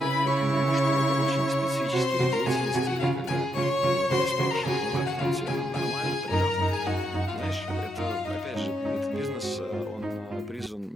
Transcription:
Already playing: C#3 E4
0.01 B4 B5
0.27 E4 C#5 C#6
1.92 C3 F#4 C5 C6
2.19 C3 F#4
2.32 A#4 A#5
2.46 C3 F#4 G#4 G#5
2.74 C3 F#4
2.87 F#4 F#5
2.99 C#3 F4 F5
3.27 C#3 F4 G#4 G#5
3.54 C#3 F4 C#5 C#6
3.63 C6
3.69 C#6
3.83 C#3 F4
4.10 C#3 F#4 C5 C6
4.39 C#3 F#4
4.51 A#4 A#5
4.65 C#3 F#4 G#4 G#5
4.93 C#3 F#4
5.06 F#4 F#5
5.18 C#3 F4 F5
5.46 C#3 F4 G#4 G#5
5.74 C#3 F4 G#4 G#5
6.03 C#3 F4
6.30 F#2 D#4 A#4 A#5
6.58 F#2 D#4
6.71 G#4 G#5
6.86 F#2 D#4 F#4 F#5
7.14 F#2 D#4
7.27 F4 F5
7.40 F#2 D#4 D#5
7.68 F#2 D#4 F#4 F#5
7.96 F#2 D#4 F4 F5
8.25 F#2 D#4 D#5
8.54 G#2 C#4 D#4 C#5
8.83 G#2 D#4
9.12 G#2 C4 G#4 C5
9.42 G#2 F#4
9.72 G#2 F4
10.01 G#2 D#4
10.31 G#2 F4
10.59 G#2 F#4

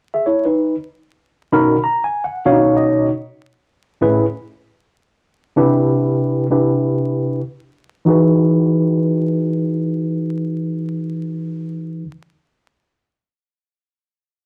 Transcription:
0.14 G#4 E5
0.26 E4 C#5
0.45 D#4 B4
1.52 B2 C#4 D#4 F#4 A#4 B5
1.84 A#5
2.04 G#5
2.24 F#5
2.45 B2 C#4 D4 F#4 C#5 F5
2.52 D#4
2.77 D#5
4.01 A2 C#4 E4 G#4 B4
5.56 C3 D4 E4 G4 B4
6.50 C3 D4 E4 G4 B4
8.05 E3 D#4 F#4 G#4
8.10 B4

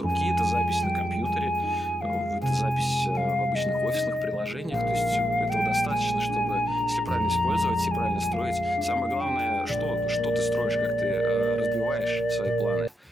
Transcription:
Already playing: G#3
0.03 F2 G#5
0.44 G#3
0.83 G3 G5
1.23 G#3 G#5
1.63 D#4
2.01 G#3 F5
2.42 C3 G#5
2.79 G#3
3.17 G3 F5
3.55 G#3 D#5
3.94 D#4
4.33 G#3
4.72 A#1 F5
5.11 G#3
5.50 G3 G5
5.89 G#3 G#5
6.29 D4
6.68 G#3 A#5
7.06 F2 A#5
7.48 G#3
7.91 G3 G#5
8.33 G#3 F5
8.77 D4
9.21 G#3 G5
9.69 A#1 D5
10.16 A#3
10.64 G#3
11.10 A#3
11.55 F#4
12.01 A#3
12.45 A#2

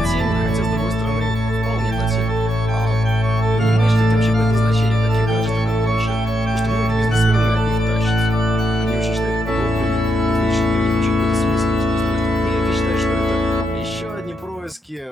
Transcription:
Already playing: E1 E2
0.04 B5
0.18 A1 A2 A5
0.34 A4
0.48 C#5
0.62 A5
0.77 C#5
0.91 A4
1.06 C#5
1.20 A5
1.35 C#5
1.48 A4
1.63 C#5
1.78 A5
1.91 A1 A2 G5
2.10 C#5
2.29 A4
2.48 C#5
2.68 G5
2.86 C#5
3.05 G5
3.23 C#5
3.42 A4
3.59 A1 A2 F5
3.79 D5
3.97 A4
4.16 D5
4.34 F5
4.54 D5
4.73 F5
4.91 D5
5.09 A4
5.27 A1 A2 G5
5.46 C#5
5.67 A4
5.86 C#5
6.07 G5
6.26 C#5
6.46 G5
6.68 C#5
6.89 A4
7.11 A1 A2 F#5
7.33 D5
7.56 A4
7.79 D5
8.05 F#5
8.31 D5
8.59 F#5
8.87 D5
9.15 A4
9.47 A1 E2 E3 A3 C#4 E4

